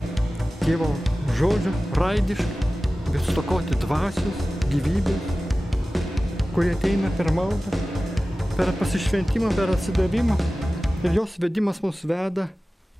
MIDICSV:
0, 0, Header, 1, 3, 480
1, 0, Start_track
1, 0, Tempo, 444444
1, 1146, Time_signature, 4, 2, 24, 8
1, 12068, End_track
2, 0, Start_track
2, 0, Title_t, "FM bass"
2, 0, Program_c, 0, 39
2, 186, Note_on_c, 0, 33, 112
2, 280, Note_off_c, 0, 33, 0
2, 426, Note_on_c, 0, 33, 106
2, 519, Note_off_c, 0, 33, 0
2, 666, Note_on_c, 0, 33, 109
2, 760, Note_off_c, 0, 33, 0
2, 906, Note_on_c, 0, 33, 95
2, 1000, Note_off_c, 0, 33, 0
2, 1146, Note_on_c, 0, 33, 109
2, 1240, Note_off_c, 0, 33, 0
2, 1386, Note_on_c, 0, 33, 103
2, 1480, Note_off_c, 0, 33, 0
2, 1506, Note_on_c, 0, 33, 93
2, 1600, Note_off_c, 0, 33, 0
2, 1626, Note_on_c, 0, 33, 104
2, 1720, Note_off_c, 0, 33, 0
2, 1867, Note_on_c, 0, 33, 94
2, 1960, Note_off_c, 0, 33, 0
2, 2106, Note_on_c, 0, 33, 112
2, 2200, Note_off_c, 0, 33, 0
2, 2345, Note_on_c, 0, 33, 105
2, 2439, Note_off_c, 0, 33, 0
2, 2586, Note_on_c, 0, 33, 101
2, 2680, Note_off_c, 0, 33, 0
2, 2827, Note_on_c, 0, 33, 103
2, 2920, Note_off_c, 0, 33, 0
2, 3066, Note_on_c, 0, 28, 110
2, 3160, Note_off_c, 0, 28, 0
2, 3307, Note_on_c, 0, 28, 106
2, 3400, Note_off_c, 0, 28, 0
2, 3426, Note_on_c, 0, 28, 104
2, 3520, Note_off_c, 0, 28, 0
2, 3546, Note_on_c, 0, 28, 101
2, 3639, Note_off_c, 0, 28, 0
2, 3786, Note_on_c, 0, 28, 108
2, 3880, Note_off_c, 0, 28, 0
2, 4027, Note_on_c, 0, 28, 110
2, 4120, Note_off_c, 0, 28, 0
2, 4266, Note_on_c, 0, 28, 103
2, 4360, Note_off_c, 0, 28, 0
2, 4505, Note_on_c, 0, 28, 104
2, 4599, Note_off_c, 0, 28, 0
2, 4746, Note_on_c, 0, 28, 102
2, 4839, Note_off_c, 0, 28, 0
2, 4987, Note_on_c, 0, 28, 105
2, 5080, Note_off_c, 0, 28, 0
2, 5226, Note_on_c, 0, 28, 105
2, 5320, Note_off_c, 0, 28, 0
2, 5346, Note_on_c, 0, 28, 99
2, 5440, Note_off_c, 0, 28, 0
2, 5466, Note_on_c, 0, 28, 101
2, 5560, Note_off_c, 0, 28, 0
2, 5707, Note_on_c, 0, 28, 103
2, 5800, Note_off_c, 0, 28, 0
2, 5947, Note_on_c, 0, 28, 104
2, 6040, Note_off_c, 0, 28, 0
2, 6185, Note_on_c, 0, 28, 98
2, 6279, Note_off_c, 0, 28, 0
2, 6427, Note_on_c, 0, 28, 105
2, 6520, Note_off_c, 0, 28, 0
2, 6667, Note_on_c, 0, 28, 102
2, 6761, Note_off_c, 0, 28, 0
2, 6907, Note_on_c, 0, 31, 107
2, 7000, Note_off_c, 0, 31, 0
2, 7146, Note_on_c, 0, 31, 108
2, 7240, Note_off_c, 0, 31, 0
2, 7266, Note_on_c, 0, 31, 100
2, 7360, Note_off_c, 0, 31, 0
2, 7387, Note_on_c, 0, 31, 98
2, 7480, Note_off_c, 0, 31, 0
2, 7627, Note_on_c, 0, 31, 95
2, 7720, Note_off_c, 0, 31, 0
2, 7867, Note_on_c, 0, 31, 107
2, 7960, Note_off_c, 0, 31, 0
2, 8107, Note_on_c, 0, 31, 107
2, 8200, Note_off_c, 0, 31, 0
2, 8346, Note_on_c, 0, 31, 108
2, 8440, Note_off_c, 0, 31, 0
2, 8587, Note_on_c, 0, 31, 101
2, 8680, Note_off_c, 0, 31, 0
2, 8827, Note_on_c, 0, 31, 101
2, 8920, Note_off_c, 0, 31, 0
2, 9066, Note_on_c, 0, 31, 110
2, 9159, Note_off_c, 0, 31, 0
2, 9186, Note_on_c, 0, 31, 100
2, 9280, Note_off_c, 0, 31, 0
2, 9306, Note_on_c, 0, 31, 106
2, 9400, Note_off_c, 0, 31, 0
2, 9546, Note_on_c, 0, 31, 101
2, 9640, Note_off_c, 0, 31, 0
2, 9787, Note_on_c, 0, 31, 107
2, 9880, Note_off_c, 0, 31, 0
2, 10025, Note_on_c, 0, 31, 110
2, 10119, Note_off_c, 0, 31, 0
2, 10266, Note_on_c, 0, 31, 107
2, 10360, Note_off_c, 0, 31, 0
2, 10508, Note_on_c, 0, 31, 99
2, 10601, Note_off_c, 0, 31, 0
2, 10747, Note_on_c, 0, 38, 108
2, 10840, Note_off_c, 0, 38, 0
2, 10986, Note_on_c, 0, 38, 108
2, 11080, Note_off_c, 0, 38, 0
2, 11105, Note_on_c, 0, 38, 100
2, 11199, Note_off_c, 0, 38, 0
2, 11226, Note_on_c, 0, 38, 99
2, 11319, Note_off_c, 0, 38, 0
2, 11465, Note_on_c, 0, 38, 101
2, 11559, Note_off_c, 0, 38, 0
2, 11706, Note_on_c, 0, 38, 105
2, 11800, Note_off_c, 0, 38, 0
2, 11946, Note_on_c, 0, 38, 106
2, 12040, Note_off_c, 0, 38, 0
2, 12068, End_track
3, 0, Start_track
3, 0, Title_t, "Drums"
3, 64, Note_on_c, 9, 42, 49
3, 172, Note_off_c, 9, 42, 0
3, 182, Note_on_c, 9, 42, 82
3, 186, Note_on_c, 9, 36, 98
3, 290, Note_off_c, 9, 42, 0
3, 294, Note_off_c, 9, 36, 0
3, 426, Note_on_c, 9, 42, 66
3, 534, Note_off_c, 9, 42, 0
3, 546, Note_on_c, 9, 42, 59
3, 654, Note_off_c, 9, 42, 0
3, 665, Note_on_c, 9, 38, 114
3, 773, Note_off_c, 9, 38, 0
3, 908, Note_on_c, 9, 42, 82
3, 1016, Note_off_c, 9, 42, 0
3, 1027, Note_on_c, 9, 42, 57
3, 1135, Note_off_c, 9, 42, 0
3, 1146, Note_on_c, 9, 36, 118
3, 1146, Note_on_c, 9, 42, 83
3, 1254, Note_off_c, 9, 36, 0
3, 1254, Note_off_c, 9, 42, 0
3, 1383, Note_on_c, 9, 42, 80
3, 1491, Note_off_c, 9, 42, 0
3, 1505, Note_on_c, 9, 42, 60
3, 1613, Note_off_c, 9, 42, 0
3, 1626, Note_on_c, 9, 38, 120
3, 1734, Note_off_c, 9, 38, 0
3, 1865, Note_on_c, 9, 46, 57
3, 1973, Note_off_c, 9, 46, 0
3, 1985, Note_on_c, 9, 42, 49
3, 2093, Note_off_c, 9, 42, 0
3, 2103, Note_on_c, 9, 42, 85
3, 2106, Note_on_c, 9, 36, 97
3, 2211, Note_off_c, 9, 42, 0
3, 2214, Note_off_c, 9, 36, 0
3, 2345, Note_on_c, 9, 36, 99
3, 2346, Note_on_c, 9, 42, 65
3, 2453, Note_off_c, 9, 36, 0
3, 2454, Note_off_c, 9, 42, 0
3, 2466, Note_on_c, 9, 42, 61
3, 2574, Note_off_c, 9, 42, 0
3, 2584, Note_on_c, 9, 38, 118
3, 2692, Note_off_c, 9, 38, 0
3, 2827, Note_on_c, 9, 36, 92
3, 2828, Note_on_c, 9, 42, 87
3, 2935, Note_off_c, 9, 36, 0
3, 2936, Note_off_c, 9, 42, 0
3, 2946, Note_on_c, 9, 42, 54
3, 3054, Note_off_c, 9, 42, 0
3, 3066, Note_on_c, 9, 36, 118
3, 3066, Note_on_c, 9, 42, 84
3, 3174, Note_off_c, 9, 36, 0
3, 3174, Note_off_c, 9, 42, 0
3, 3302, Note_on_c, 9, 42, 78
3, 3410, Note_off_c, 9, 42, 0
3, 3425, Note_on_c, 9, 42, 61
3, 3533, Note_off_c, 9, 42, 0
3, 3546, Note_on_c, 9, 38, 125
3, 3654, Note_off_c, 9, 38, 0
3, 3785, Note_on_c, 9, 42, 82
3, 3893, Note_off_c, 9, 42, 0
3, 3905, Note_on_c, 9, 42, 50
3, 4014, Note_off_c, 9, 42, 0
3, 4023, Note_on_c, 9, 42, 81
3, 4026, Note_on_c, 9, 36, 97
3, 4131, Note_off_c, 9, 42, 0
3, 4134, Note_off_c, 9, 36, 0
3, 4267, Note_on_c, 9, 42, 65
3, 4375, Note_off_c, 9, 42, 0
3, 4387, Note_on_c, 9, 42, 59
3, 4495, Note_off_c, 9, 42, 0
3, 4505, Note_on_c, 9, 38, 111
3, 4613, Note_off_c, 9, 38, 0
3, 4748, Note_on_c, 9, 42, 86
3, 4856, Note_off_c, 9, 42, 0
3, 4867, Note_on_c, 9, 42, 57
3, 4975, Note_off_c, 9, 42, 0
3, 4987, Note_on_c, 9, 36, 120
3, 4987, Note_on_c, 9, 42, 83
3, 5095, Note_off_c, 9, 36, 0
3, 5095, Note_off_c, 9, 42, 0
3, 5224, Note_on_c, 9, 42, 77
3, 5332, Note_off_c, 9, 42, 0
3, 5346, Note_on_c, 9, 42, 59
3, 5454, Note_off_c, 9, 42, 0
3, 5466, Note_on_c, 9, 38, 124
3, 5574, Note_off_c, 9, 38, 0
3, 5705, Note_on_c, 9, 42, 77
3, 5813, Note_off_c, 9, 42, 0
3, 5825, Note_on_c, 9, 42, 48
3, 5933, Note_off_c, 9, 42, 0
3, 5943, Note_on_c, 9, 42, 84
3, 5947, Note_on_c, 9, 36, 101
3, 6051, Note_off_c, 9, 42, 0
3, 6055, Note_off_c, 9, 36, 0
3, 6185, Note_on_c, 9, 36, 100
3, 6187, Note_on_c, 9, 42, 65
3, 6293, Note_off_c, 9, 36, 0
3, 6295, Note_off_c, 9, 42, 0
3, 6307, Note_on_c, 9, 42, 59
3, 6415, Note_off_c, 9, 42, 0
3, 6425, Note_on_c, 9, 38, 116
3, 6533, Note_off_c, 9, 38, 0
3, 6667, Note_on_c, 9, 36, 94
3, 6668, Note_on_c, 9, 46, 86
3, 6775, Note_off_c, 9, 36, 0
3, 6776, Note_off_c, 9, 46, 0
3, 6787, Note_on_c, 9, 42, 55
3, 6895, Note_off_c, 9, 42, 0
3, 6906, Note_on_c, 9, 42, 83
3, 6907, Note_on_c, 9, 36, 119
3, 7014, Note_off_c, 9, 42, 0
3, 7015, Note_off_c, 9, 36, 0
3, 7143, Note_on_c, 9, 42, 78
3, 7251, Note_off_c, 9, 42, 0
3, 7266, Note_on_c, 9, 42, 59
3, 7374, Note_off_c, 9, 42, 0
3, 7386, Note_on_c, 9, 38, 127
3, 7494, Note_off_c, 9, 38, 0
3, 7625, Note_on_c, 9, 46, 57
3, 7733, Note_off_c, 9, 46, 0
3, 7745, Note_on_c, 9, 42, 49
3, 7853, Note_off_c, 9, 42, 0
3, 7863, Note_on_c, 9, 42, 85
3, 7867, Note_on_c, 9, 36, 101
3, 7971, Note_off_c, 9, 42, 0
3, 7975, Note_off_c, 9, 36, 0
3, 8106, Note_on_c, 9, 42, 65
3, 8214, Note_off_c, 9, 42, 0
3, 8226, Note_on_c, 9, 42, 62
3, 8334, Note_off_c, 9, 42, 0
3, 8344, Note_on_c, 9, 38, 112
3, 8452, Note_off_c, 9, 38, 0
3, 8588, Note_on_c, 9, 42, 84
3, 8696, Note_off_c, 9, 42, 0
3, 8707, Note_on_c, 9, 42, 56
3, 8815, Note_off_c, 9, 42, 0
3, 8826, Note_on_c, 9, 42, 80
3, 8827, Note_on_c, 9, 36, 116
3, 8934, Note_off_c, 9, 42, 0
3, 8935, Note_off_c, 9, 36, 0
3, 9063, Note_on_c, 9, 42, 76
3, 9171, Note_off_c, 9, 42, 0
3, 9185, Note_on_c, 9, 42, 60
3, 9293, Note_off_c, 9, 42, 0
3, 9306, Note_on_c, 9, 38, 124
3, 9414, Note_off_c, 9, 38, 0
3, 9545, Note_on_c, 9, 42, 78
3, 9653, Note_off_c, 9, 42, 0
3, 9665, Note_on_c, 9, 42, 50
3, 9773, Note_off_c, 9, 42, 0
3, 9783, Note_on_c, 9, 42, 86
3, 9787, Note_on_c, 9, 36, 102
3, 9891, Note_off_c, 9, 42, 0
3, 9895, Note_off_c, 9, 36, 0
3, 10025, Note_on_c, 9, 36, 100
3, 10027, Note_on_c, 9, 42, 63
3, 10133, Note_off_c, 9, 36, 0
3, 10135, Note_off_c, 9, 42, 0
3, 10147, Note_on_c, 9, 42, 62
3, 10255, Note_off_c, 9, 42, 0
3, 10265, Note_on_c, 9, 38, 112
3, 10373, Note_off_c, 9, 38, 0
3, 10508, Note_on_c, 9, 36, 90
3, 10508, Note_on_c, 9, 42, 86
3, 10616, Note_off_c, 9, 36, 0
3, 10616, Note_off_c, 9, 42, 0
3, 10627, Note_on_c, 9, 42, 54
3, 10735, Note_off_c, 9, 42, 0
3, 10746, Note_on_c, 9, 42, 83
3, 10747, Note_on_c, 9, 36, 117
3, 10854, Note_off_c, 9, 42, 0
3, 10855, Note_off_c, 9, 36, 0
3, 10983, Note_on_c, 9, 42, 78
3, 11091, Note_off_c, 9, 42, 0
3, 11106, Note_on_c, 9, 42, 60
3, 11214, Note_off_c, 9, 42, 0
3, 11226, Note_on_c, 9, 38, 121
3, 11334, Note_off_c, 9, 38, 0
3, 11465, Note_on_c, 9, 42, 78
3, 11573, Note_off_c, 9, 42, 0
3, 11585, Note_on_c, 9, 42, 50
3, 11693, Note_off_c, 9, 42, 0
3, 11702, Note_on_c, 9, 42, 82
3, 11706, Note_on_c, 9, 36, 97
3, 11810, Note_off_c, 9, 42, 0
3, 11814, Note_off_c, 9, 36, 0
3, 11946, Note_on_c, 9, 42, 67
3, 12054, Note_off_c, 9, 42, 0
3, 12068, End_track
0, 0, End_of_file